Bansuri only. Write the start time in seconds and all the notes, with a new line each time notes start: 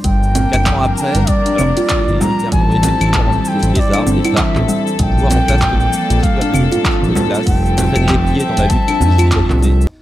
0.05 G5
0.98 G5 A5
1.29 D5
2.21 A#5
2.52 A5
3.44 G5 A5
3.75 D5 E5
4.38 F5
4.43 E5
5.00 G5 A5
6.23 F5
7.46 G5
8.38 G5
8.69 A5